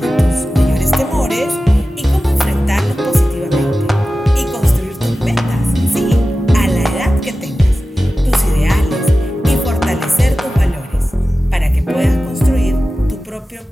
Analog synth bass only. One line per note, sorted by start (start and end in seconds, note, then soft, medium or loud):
0.19 0.33 F2 medium
0.56 0.78 C2 loud
0.76 1.00 F1 medium
1.13 1.24 G#1 loud
1.67 1.81 C#2 loud
2.04 2.18 C#2 loud
2.24 2.80 C#2 medium
2.78 2.92 G#2 medium
3.52 3.72 C#2 loud
3.73 3.86 G#2 soft
3.90 4.03 G#2 medium
4.63 4.77 A#1 loud
5.01 5.14 A#1 loud
5.21 5.76 A#1 loud
5.75 5.88 F2 medium
6.12 6.25 A#2 medium
6.49 6.71 F2 loud
6.69 6.93 A#1 medium
7.06 7.17 C#2 loud
7.60 7.73 F#1 loud
7.97 8.10 F#1 loud
8.17 8.72 F#1 loud
8.71 8.84 C#2 medium
9.45 9.59 D#2 loud
9.65 9.79 D#2 soft
9.82 9.96 D#2 medium
10.19 10.33 F#1 medium
10.56 10.70 F1 loud
10.93 11.07 F1 medium
11.13 11.68 F1 loud
11.67 11.81 C2 medium
12.04 12.18 F2 medium
12.41 12.63 C2 loud
12.62 12.85 F1 medium
12.98 13.10 G#1 loud